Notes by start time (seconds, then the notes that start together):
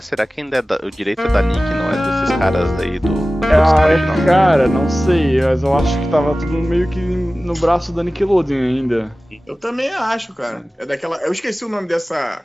0.17 closed hi-hat
0.55 closed hi-hat
0.92 closed hi-hat
1.18 A#3
1.28 A#1, open hi-hat
1.54 D#4, kick, ride
1.92 C#4, snare
2.04 closed hi-hat
2.27 F3 A#3 C4 D#4 G4, snare
2.40 F1 A#3, open hi-hat
2.66 kick
2.79 closed hi-hat
3.03 D#3 G#3 C#4 F4, kick, open hi-hat
3.16 open hi-hat
3.42 A#3
3.52 D#2, open hi-hat
3.76 D#4, kick, ride
4.15 D#3 G#3 C#4 F4, snare
4.28 C4, closed hi-hat
4.52 A#3, open hi-hat
4.65 D#2 D#3 G#3 C#4 F4, open hi-hat
5.03 open hi-hat
5.42 closed hi-hat
5.65 open hi-hat
5.73 A#2 A#3
5.79 A#1 C#4 F4, kick, crash
5.85 F5
6.04 cymbal swell
6.18 A#5
6.25 C#6
6.33 F6
6.42 C7
6.52 D#7